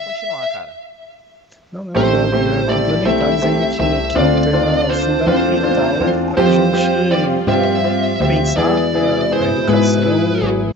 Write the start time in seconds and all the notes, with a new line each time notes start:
Already playing: E5
1.94 A1 G3 A3 C4 E4 G4 C5
2.32 A3 C4 G4
2.68 A3 C4 G4 D5
3.05 B1 A3 C4 G4 E5
3.42 A3 C4 G4
3.79 C2 A3 C4 G4 E5
4.15 D2 C4 D4 F4 D5
4.53 C4 D4 F4
4.89 C4 D4 F4 C5
5.26 E2 C4 D4 F4 C5
5.63 C4 D4 F4
6.00 E2 C4 D4 F4
6.37 F2 F3 G3 C4 F4 G4 C5
6.73 C4 F4 G4
7.11 C4 F4 G4 D5
7.47 G2 C4 F4 G4 E5
7.84 C4 F4 G4
8.20 D2 C4 F4 G4 E5
8.56 E2 B2 E3 G#3 B3 E4 G#4 D5
8.94 B3 E4 G#4
9.31 B3 E4 G#4 C5
9.68 G#2 B3 E4 G#4 B4
10.04 B3 E4 G#4
10.40 G#1 B3 E4 G#4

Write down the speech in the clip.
continuar, cara. Não, não, ia, ia complementar dizendo que, que é um tema fundamental para a gente é, pensar na, na educação